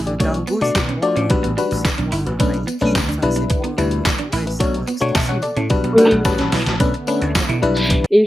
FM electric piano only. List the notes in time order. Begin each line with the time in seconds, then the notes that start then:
0.06 G4 D5
0.20 A3 D4 F#4 C#5
0.61 A3 D4 F#4 D5
1.02 A3 D4 F#4 D5
1.30 G3 D4 F#4 B4
1.57 G3 D4 F#4 B4
2.26 F#4 B4
2.39 A3 C#4 D4 B4
2.81 A3 C#4 D4 B4
3.22 G3 D4 E4 B4
3.77 G3 D4 E4 B4
4.46 E4 B4
4.59 A3 D4 F#4 C#5
5.01 A3 D4 F#4 C#5
5.15 E5 A5
5.29 C#5 F#5
5.42 A4 D5
5.56 E4 A4
5.70 G3 D4 F#4 B4
5.97 G3 D4 F#4 B4 F#5
6.25 G3 C#4 F#4 B4 A5
6.66 F#4 B4
6.80 A3 C#4 D4 B4
7.07 A3 C#4 D4 B4
7.62 G3 D4 E4 B4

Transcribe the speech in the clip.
le dingo c'est moins, c'est moins pas liquide, mais enfin c'est moins, euh, ouais, c'est moins extensible. Oui, oui, oui, je comprends. Ouais. Et